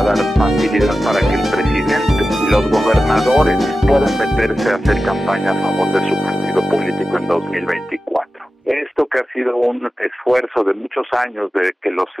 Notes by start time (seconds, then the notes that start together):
Already playing: A1 G4 F#5
0.14 G3 A#3 D#4 D#5, snare
0.36 D2 A3 D4 F#4 A#4, kick
0.47 snare
0.58 snare
0.70 A3 D4 A4
0.79 G#1 A#4 C5, kick, snare
0.90 D5, snare
1.00 A3 D4 F#4 D5, snare
1.11 snare
1.22 G1 A#3 D4 G4 A4 F#5, kick
1.33 snare
1.43 G5, snare
1.55 A#3 D4 A#4
1.65 D2 A5, kick
1.78 A#5
1.86 A#3 D4 A4 A#5, snare
1.98 snare
2.08 G1 A#3 D4 G4 D6, kick
2.30 D#6, snare
2.39 A#3 D4 F#4
2.51 D2 D5, kick
2.63 D#5
2.71 A#3 D4 G4 D#5, snare
2.94 D#2 A#3 D#4 G4 F#5, kick
3.05 snare
3.16 G5, snare
3.25 A#3 D#4 G4
3.37 F#2, kick
3.59 A#3 D#4 G4 F#5, snare
3.82 G2 A#3 D4 G4 G5, kick
4.06 snare
4.19 A#3 D4 G4
4.31 D2, kick
4.57 A#3 D4 F#4, snare
4.82 G1 A#3 D4 A#4 G5, kick, crash
4.89 G4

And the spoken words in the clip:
a dar facilidad para que el presidente y los gobernadores puedan meterse a hacer campaña a favor de su partido político en 2024. Esto que ha sido un esfuerzo de muchos años de que los